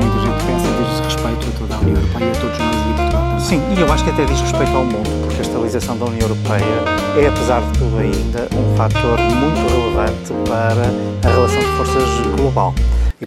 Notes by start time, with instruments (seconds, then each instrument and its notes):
Already playing: upright bass G#1
0.01 bass clarinet G3, tenor saxophone G4, hi-hat pedal, ride
0.25 bass clarinet D#3, tenor saxophone D#4, ride
0.39 bass clarinet F3, tenor saxophone F4, hi-hat pedal, ride
0.64 bass clarinet D#3, grand piano A#3 D#4 G#4 C5, tenor saxophone D#4, snare, ride
0.78 upright bass C2
1.04 ride
1.17 hi-hat pedal, ride
1.42 snare, ride
1.70 snare
1.80 upright bass F#2, grand piano D#3 G#3 D4 G4 A#4, floor tom
1.95 upright bass F2, kick, crash
2.21 tenor saxophone C4
2.33 upright bass D#2, tenor saxophone D4, hi-hat pedal, ride
2.59 tenor saxophone D#4, snare, ride
2.72 upright bass D2, hi-hat pedal, ride
2.97 tenor saxophone F4, ride
3.10 upright bass C2, tenor saxophone F4, ride
3.48 upright bass A#1, hi-hat pedal, ride
3.53 tenor saxophone C4
3.74 tenor saxophone D4, snare
3.87 upright bass B1, hi-hat pedal, ride
3.92 tenor saxophone D#4
4.25 upright bass C2, ride
4.30 tenor saxophone F4
4.40 snare
4.53 tenor saxophone F4, snare
4.65 upright bass D2, hi-hat pedal, ride
4.90 ride
5.03 upright bass D#2, grand piano A#3 D#4 G#4 C5, hi-hat pedal, ride
5.30 snare, ride
5.42 upright bass F2, grand piano A#3 D#4 G#4 C5, ride
5.81 upright bass G2, hi-hat pedal, ride
6.06 ride
6.20 upright bass G#2, hi-hat pedal, ride
6.45 snare, ride
6.58 upright bass F2, grand piano A#3 D#4 G#4 C5, tenor saxophone D4, ride
6.86 tenor saxophone D#4
6.96 upright bass G2, tenor saxophone D4, hi-hat pedal, ride
7.22 tenor saxophone D#4, kick, ride
7.35 upright bass D2, hi-hat pedal, ride
7.73 upright bass C2, ride
7.98 grand piano G#3 D4 G4 A#4
8.12 upright bass A#1, hi-hat pedal, ride
8.38 muted upright bass stroke, ride
8.51 upright bass G#1, grand piano A#3 D#4 G#4 C5, ride
8.77 ride
8.90 upright bass C2, ride
8.95 tenor saxophone D#4
9.17 tenor saxophone F4
9.29 upright bass D2, hi-hat pedal, ride
9.33 tenor saxophone D#4
9.54 tenor saxophone F4, snare
9.68 upright bass D#2, hi-hat pedal, ride
9.93 grand piano C4 F4 A#4 D5, kick
10.06 upright bass F2, ride
10.32 grand piano A#3 D#4 G#4 C5
10.45 upright bass G#2, hi-hat pedal, ride
10.70 snare, ride
10.83 upright bass G2, grand piano A#3 D#4 G#4 C5, ride
11.23 upright bass F2, ride
11.27 tenor saxophone G4
11.48 tenor saxophone G#4, snare
11.61 upright bass D#2, tenor saxophone G4, hi-hat pedal, ride
11.74 snare
11.87 tenor saxophone G4, snare
11.99 upright bass D2, hi-hat pedal, ride
12.24 grand piano G#3 D4 G4 A#4, ride
12.38 upright bass C2, ride
12.76 upright bass A#1, ride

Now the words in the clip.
muita gente pensa, diz respeito a toda a União Europeia, a todos nós e a Portugal também. Sim, e eu acho que até diz respeito ao mundo, porque a estabilização da União Europeia é, apesar de tudo ainda, um fator muito relevante para a relação de forças global. E,